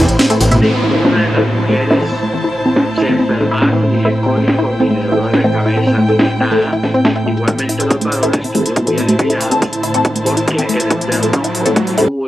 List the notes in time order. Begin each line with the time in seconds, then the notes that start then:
Already playing: A2 E4 C5 G5
0.09 A1, closed hi-hat, tambourine
0.19 C4, snare, closed hi-hat, ride, tambourine
0.30 E3 A3 C4 A4, closed hi-hat, tambourine
0.41 A1 E3 C4 A4, open hi-hat, ride, tambourine
0.51 A1 E4, closed hi-hat, mid tom, tambourine
0.62 A2 E3 A3 C4 A4, crash, downlifter
0.83 E4
0.94 E3 C4 A4 A5
1.05 C4, snare
1.16 A3
1.37 E3 C4 E4 A4
1.48 closed hi-hat
1.59 C4, closed hi-hat
1.69 E3 A3 C4 A4
1.80 closed hi-hat
1.91 E4, snare
2.01 E3 C4 A4, closed hi-hat
2.12 C4
2.23 A3, closed hi-hat
2.33 E3 C4 A4, closed hi-hat
2.44 E4, closed hi-hat
2.66 E3 C4 A4, closed hi-hat
2.76 A3, snare, closed hi-hat
2.87 closed hi-hat
2.98 E4
3.08 E3 C4 A4, closed hi-hat
3.19 C4, closed hi-hat
3.30 A3, closed hi-hat
3.41 E3 C4 A4, snare
3.51 E4, closed hi-hat
3.62 snare, closed hi-hat
3.73 E3 C4 A4, closed hi-hat
3.83 A3
3.91 G5, closed hi-hat
4.05 E3 C4 E4 A4, closed hi-hat
4.16 closed hi-hat
4.26 C4
4.37 E3 A3 C4 A4, closed hi-hat
4.48 snare, closed hi-hat
4.58 E4, closed hi-hat
4.80 E3 C4 A4, closed hi-hat
4.91 A3, closed hi-hat
5.01 closed hi-hat
5.12 E3 C4 E4 A4
5.23 closed hi-hat
5.33 C4, snare, closed hi-hat
5.44 E3 A3 C4 A4, closed hi-hat
5.66 E4, closed hi-hat
5.76 E3 C4 A4, closed hi-hat
5.87 C4, closed hi-hat
5.98 A3
6.09 E3 C4 A4, closed hi-hat
6.19 E4, snare, closed hi-hat
6.30 closed hi-hat
6.41 C4
6.51 E3 A3 C4 A4, closed hi-hat
6.62 closed hi-hat
6.73 E4, closed hi-hat
6.83 E3 C4 A4, snare
6.94 C4, closed hi-hat
7.05 A3, snare, closed hi-hat
7.16 E3 C4 A4, closed hi-hat
7.26 A3
7.37 closed hi-hat
7.48 A2 E3 A3 C4 E4 A4, kick, closed hi-hat, riser
7.58 closed hi-hat
7.69 E4 C5, open hi-hat
7.77 E3 C4 A4 A5, closed hi-hat
7.91 C4, kick, closed hi-hat
8.01 A3, closed hi-hat
8.12 open hi-hat
8.23 E3 C4 E4 A4, closed hi-hat
8.33 kick, closed hi-hat
8.44 C4, open hi-hat
8.55 E3 A3 C4 A4, open hi-hat
8.66 closed hi-hat
8.76 E4, kick, closed hi-hat
8.87 E3 C4 A4, closed hi-hat
8.98 C4, open hi-hat
9.09 A3, closed hi-hat
9.19 E3 C4 A4, kick, closed hi-hat
9.30 E4, closed hi-hat
9.41 open hi-hat
9.51 E3 C4 A4, closed hi-hat
9.62 A3, kick, closed hi-hat
9.73 closed hi-hat
9.83 E4, open hi-hat
9.94 E3 C4 A4, closed hi-hat
10.05 C4, kick, closed hi-hat
10.16 A3, closed hi-hat
10.26 E3 C4 A4, open hi-hat
10.37 E4, closed hi-hat
10.48 kick, closed hi-hat
10.58 E3 C4 A4, closed hi-hat
10.69 A3, open hi-hat
10.80 closed hi-hat
10.90 E3 C4 E4 A4, kick, closed hi-hat
11.01 closed hi-hat
11.12 C4, open hi-hat
11.23 E3 A3 C4 A4, closed hi-hat
11.33 kick, closed hi-hat
11.44 E4, closed hi-hat
11.55 open hi-hat
11.66 E3 C4 A4, closed hi-hat
11.76 A3, kick, closed hi-hat
11.87 open hi-hat
11.98 E3 C4 E4 A4, open hi-hat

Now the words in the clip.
ninguna de las mujeres se enfermaron ni de cólico, ni de dolor de cabeza, ni de nada. Igualmente los varones estuvieron muy aliviados porque el Eterno contuvo